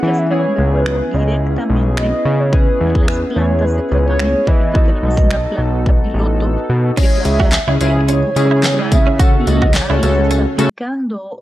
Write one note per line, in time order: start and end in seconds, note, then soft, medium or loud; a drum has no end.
0.00 0.46 E3 loud
0.00 0.26 B3 medium
0.00 0.27 C#4 medium
0.00 0.27 E4 medium
0.00 0.27 G#4 medium
0.00 0.19 F#5 loud
0.18 0.30 E5 medium
0.30 2.49 B3 medium
0.30 2.49 C#4 medium
0.30 2.49 E4 medium
0.30 2.49 G#4 medium
0.30 0.70 C#5 loud
0.58 1.02 C#2 loud
0.73 1.16 B4 medium
0.86 finger snap loud
1.14 1.57 C#2 medium
1.14 1.42 D#5 medium
1.70 2.13 B1 medium
1.97 2.41 D#5 loud
1.97 finger snap loud
2.25 2.69 C#3 loud
2.40 2.54 C#5 loud
2.52 4.71 B3 medium
2.52 4.71 C#4 medium
2.52 4.71 E4 medium
2.52 4.71 G#4 medium
2.52 2.95 B4 loud
2.52 kick loud
2.81 3.24 E2 loud
2.95 3.07 G#4 medium
2.95 kick medium
3.08 3.21 B4 medium
3.08 finger snap loud
3.36 3.80 E2 medium
3.36 3.65 C#5 loud
3.64 4.05 B4 medium
3.92 4.35 C#2 medium
4.06 4.48 C#5 loud
4.19 finger snap loud
4.47 4.91 E3 loud
4.47 6.41 D#5 loud
4.47 kick medium
4.75 6.93 B3 medium
4.75 6.93 D#4 medium
4.75 6.93 F#4 medium
4.75 6.94 A4 medium
4.75 kick loud
5.03 5.46 B1 medium
5.17 kick medium
5.31 finger snap loud
5.58 6.02 B1 medium
5.86 kick medium
6.14 6.57 A1 medium
6.70 6.91 B2 loud
6.97 10.70 C#3 medium
6.97 7.46 G#3 medium
6.97 10.70 C#4 medium
6.97 7.46 C#4 medium
6.97 7.09 C#4 medium
6.97 9.17 E4 medium
6.97 7.46 E4 medium
6.97 9.17 G#4 medium
6.97 7.46 G#4 medium
6.97 7.23 C#5 medium
6.97 kick loud
6.97 closed hi-hat medium
6.97 crash medium
6.97 tambourine soft
7.25 7.58 C#2 loud
7.25 7.77 E5 loud
7.25 muted clean electric guitar stroke soft
7.25 closed hi-hat medium
7.25 tambourine soft
7.40 7.51 F#4 medium
7.40 kick medium
7.52 muted clean electric guitar stroke soft
7.52 snare loud
7.52 clap loud
7.52 closed hi-hat loud
7.52 tambourine medium
7.67 7.78 C#2 medium
7.67 7.77 G#3 medium
7.67 7.77 C#4 medium
7.67 7.77 E4 medium
7.67 7.78 E4 medium
7.67 7.77 G#4 medium
7.80 8.24 C#2 medium
7.80 8.20 G#3 medium
7.80 8.20 C#4 medium
7.80 7.93 C#4 medium
7.80 8.20 E4 medium
7.80 8.20 G#4 medium
7.80 7.93 E5 loud
7.80 closed hi-hat medium
7.80 tambourine soft
8.08 8.21 C#4 medium
8.08 8.60 C#5 loud
8.08 closed hi-hat medium
8.08 tambourine soft
8.36 8.80 C#3 medium
8.36 8.65 G#3 medium
8.36 8.65 C#4 medium
8.36 8.65 E4 medium
8.36 8.65 G#4 medium
8.36 muted clean electric guitar stroke soft
8.36 closed hi-hat medium
8.36 tambourine soft
8.51 8.62 E4 medium
8.63 8.76 B3 medium
8.63 8.77 C#5 medium
8.63 snare medium
8.63 clap loud
8.63 closed hi-hat medium
8.63 tambourine medium
8.78 9.08 G#3 medium
8.78 9.08 C#4 medium
8.78 9.08 E4 medium
8.78 9.08 G#4 medium
8.78 muted clean electric guitar stroke soft
8.92 9.35 C#3 medium
8.92 9.21 E5 loud
8.92 kick loud
8.92 closed hi-hat medium
8.92 tambourine medium
9.07 9.17 C#4 medium
9.19 9.68 A3 medium
9.19 9.68 C#4 medium
9.19 10.70 F#4 medium
9.19 9.32 F#4 medium
9.19 9.69 F#4 medium
9.19 10.70 A4 medium
9.19 9.69 A4 medium
9.19 9.47 F#5 loud
9.19 kick loud
9.19 closed hi-hat medium
9.19 tambourine soft
9.47 9.81 C#2 loud
9.47 9.76 D#5 loud
9.47 muted clean electric guitar stroke soft
9.47 closed hi-hat medium
9.47 tambourine soft
9.62 9.73 F#4 medium
9.62 kick medium
9.74 10.58 C#5 medium
9.74 muted clean electric guitar stroke soft
9.74 snare loud
9.74 clap loud
9.74 closed hi-hat loud
9.74 tambourine medium
9.90 10.00 C#2 medium
9.90 9.99 A3 medium
9.90 9.99 C#4 medium
9.90 10.00 E4 medium
9.90 9.99 F#4 medium
9.90 9.99 A4 medium
10.03 10.46 C#2 medium
10.03 10.42 A3 medium
10.03 10.42 C#4 medium
10.03 10.15 C#4 medium
10.03 10.42 F#4 medium
10.03 10.42 A4 medium
10.03 closed hi-hat medium
10.03 tambourine soft
10.30 10.43 C#4 medium
10.30 closed hi-hat medium
10.30 tambourine soft
10.58 10.70 C#3 medium
10.58 10.70 A3 medium
10.58 10.70 C#4 medium
10.58 10.70 F#4 medium
10.58 10.70 A4 loud
10.58 muted clean electric guitar stroke soft
10.58 closed hi-hat medium
10.58 tambourine soft